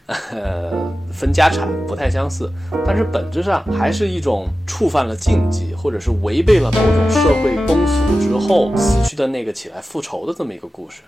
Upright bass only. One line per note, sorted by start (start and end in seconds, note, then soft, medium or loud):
0.45 1.10 F2 medium
1.25 1.90 F2 medium
2.04 2.70 F2 medium
2.85 3.50 F2 medium
3.66 4.31 F2 medium
4.46 5.11 F2 medium
5.26 5.92 F2 medium
6.06 6.44 F2 medium
6.46 6.84 A#1 medium
6.86 7.24 F2 medium
7.27 7.64 F1 medium
7.67 8.04 C2 medium
8.07 8.83 F1 medium
8.88 9.09 A#1 medium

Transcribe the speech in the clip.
呃分家产不太相似。但是本质上还是一种触犯了禁忌，或者是违背了某种社会风俗之后死去的那个起来复仇的这么一个故事。